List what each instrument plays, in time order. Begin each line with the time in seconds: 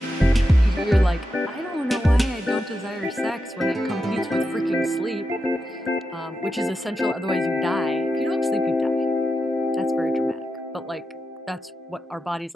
Already playing: steel-string acoustic guitar E3 C4, downlifter
0.20 fm bass F1, tonewheel organ C4 E4 G4
0.36 snare
0.50 kick
0.77 tonewheel organ D4 G4
0.91 tonewheel organ B3 D4 G4, kick
1.33 tonewheel organ B3 D4 G4
1.90 tonewheel organ D4 G4, snare
2.04 tonewheel organ B3 D4 G4, kick
2.20 cross-stick, snare
2.47 tonewheel organ B3 D4 G4
3.03 tonewheel organ E4 G4
3.17 tonewheel organ C4 E4 G4
3.60 tonewheel organ C4 E4 G4, steel-string acoustic guitar E4 C5
3.75 steel-string acoustic guitar C4 A4
3.89 steel-string acoustic guitar B3 G4
4.03 steel-string acoustic guitar G3 E4
4.16 steel-string acoustic guitar D4, tonewheel organ E4 G4
4.30 steel-string acoustic guitar E3 C4, tonewheel organ C4 E4 G4
4.73 tonewheel organ C4 E4 G4
5.30 tonewheel organ F4 A4
5.44 tonewheel organ C4 F4 A4
5.86 tonewheel organ C4 F4 A4
6.43 tonewheel organ F4 A4
6.57 tonewheel organ C4 F4 A4
6.99 tonewheel organ C4 F4 A4
7.28 tonewheel organ C4 E4 G4